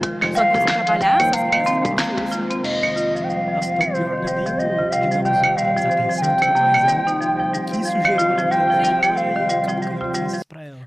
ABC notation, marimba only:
X:1
M:4/4
L:1/16
Q:"Swing 16ths" 1/4=92
K:Ab
V:1 name="Marimba" clef=bass
E, E, G, F, F, F, G, C, B, E, C A, B, A, F C | F, E, F F, G, F, G, F, C, E, G, F, G, F G, F, | E, E, G, F, F, F, G, C, B, E, G, E F, F, G, C, | F, E, F F, G, F, G, F, C, E, G, F, G, F G, F, |]